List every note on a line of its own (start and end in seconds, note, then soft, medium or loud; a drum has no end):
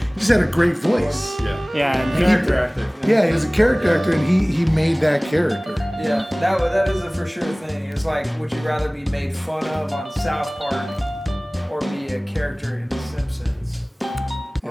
0.02 kick medium
0.16 snare soft
0.29 0.41 G1 loud
0.29 kick loud
0.29 ride bell medium
0.43 0.67 F1 medium
0.57 snare soft
0.83 0.97 D4 medium
0.83 snare loud
0.83 ride bell medium
0.98 1.21 G1 medium
0.98 1.11 F4 medium
1.13 1.69 G4 loud
1.39 1.63 G1 medium
1.39 kick loud
1.39 ride bell medium
1.68 1.84 A#4 loud
1.80 1.99 F4 loud
1.80 muted fingered electric bass stroke soft
1.93 2.17 A1 medium
1.93 2.22 D4 loud
1.93 snare loud
1.93 ride bell medium
2.21 kick medium
2.48 2.60 D2 loud
2.48 kick loud
2.48 ride bell medium
2.76 2.88 C2 medium
2.76 snare soft
3.03 3.15 D3 loud
3.03 snare loud
3.03 ride bell medium
3.30 3.78 D2 loud
3.30 3.43 D4 loud
3.44 3.57 F#4 medium
3.57 3.72 C5 loud
3.57 kick loud
3.57 ride bell medium
3.70 3.84 D5 medium
3.84 4.09 F#2 loud
3.84 4.38 D5 loud
3.84 snare soft
4.12 4.36 F#2 medium
4.12 snare loud
4.12 ride bell medium
4.40 kick medium
4.54 snare soft
4.67 4.79 G2 loud
4.67 kick loud
4.67 crash medium
4.81 5.05 F2 medium
4.94 closed hi-hat medium
5.21 snare loud
5.21 closed hi-hat medium
5.35 5.59 G2 medium
5.49 5.64 F5 medium
5.49 closed hi-hat medium
5.66 5.78 D5 medium
5.77 6.01 G2 medium
5.77 5.92 F5 medium
5.77 kick loud
5.77 closed hi-hat medium
5.93 6.07 F5 medium
6.04 6.20 D5 medium
6.04 snare soft
6.04 closed hi-hat medium
6.18 6.32 F5 medium
6.18 muted fingered electric bass stroke soft
6.31 6.55 G2 medium
6.31 6.48 F5 medium
6.31 snare loud
6.31 closed hi-hat medium
6.48 6.60 D5 medium
6.59 6.87 F5 medium
6.59 kick medium
6.59 closed hi-hat medium
6.86 6.99 G2 medium
6.86 7.94 D5 medium
6.86 kick loud
6.86 closed hi-hat medium
7.14 7.26 F2 loud
7.14 closed hi-hat medium
7.41 7.53 G3 medium
7.41 snare loud
7.41 closed hi-hat medium
7.69 8.17 G2 medium
7.69 closed hi-hat medium
7.96 kick loud
7.96 closed hi-hat medium
8.24 8.48 A#2 medium
8.24 snare soft
8.24 closed hi-hat medium
8.51 8.76 A#2 medium
8.51 snare loud
8.51 closed hi-hat medium
8.79 kick medium
8.79 closed hi-hat medium
9.06 9.18 G2 loud
9.06 kick loud
9.06 closed hi-hat medium
9.20 9.44 F2 medium
9.34 snare soft
9.34 closed hi-hat medium
9.61 snare loud
9.61 closed hi-hat medium
9.75 9.99 G2 medium
9.89 10.03 F5 medium
9.89 closed hi-hat medium
10.05 10.17 D5 medium
10.16 10.40 G2 medium
10.16 10.31 F5 medium
10.16 kick loud
10.16 closed hi-hat medium
10.33 10.45 F5 medium
10.43 10.61 D5 medium
10.43 closed hi-hat medium
10.57 10.72 F5 medium
10.57 muted fingered electric bass stroke soft
10.71 10.95 G2 medium
10.71 10.85 F5 medium
10.71 snare loud
10.71 closed hi-hat medium
10.88 11.00 D5 medium
10.98 11.26 F5 medium
10.98 kick medium
10.98 closed hi-hat medium
11.26 11.38 G2 medium
11.26 12.34 D5 medium
11.26 kick loud
11.26 closed hi-hat medium
11.53 11.65 F2 medium
11.53 snare soft
11.53 closed hi-hat medium
11.81 11.93 G3 medium
11.81 snare loud
11.81 closed hi-hat medium
12.08 12.56 G2 medium
12.08 closed hi-hat medium
12.36 kick loud
12.36 closed hi-hat medium
12.63 12.87 A#2 medium
12.63 closed hi-hat medium
12.91 13.15 D2 medium
12.91 snare loud
12.91 closed hi-hat medium
13.18 13.43 C2 medium
13.18 kick medium
13.18 closed hi-hat medium
13.46 13.58 C2 loud
13.46 kick loud
13.46 closed hi-hat medium
13.60 13.83 A#1 medium
13.73 closed hi-hat medium
14.00 14.29 G5 medium
14.00 snare loud
14.00 closed hi-hat medium
14.15 14.38 C2 medium
14.28 14.60 A#5 medium
14.28 closed hi-hat medium
14.56 14.60 C2 medium
14.56 kick loud
14.56 closed hi-hat medium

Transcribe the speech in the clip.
He just had a great voice. Yeah. Yeah, and he, Character actor. Yeah, he was a character actor, and he he made that character. Yeah, that that is a for sure thing. It's like, would you rather be made fun of on South Park, or be a character in The Simpsons? Yeah.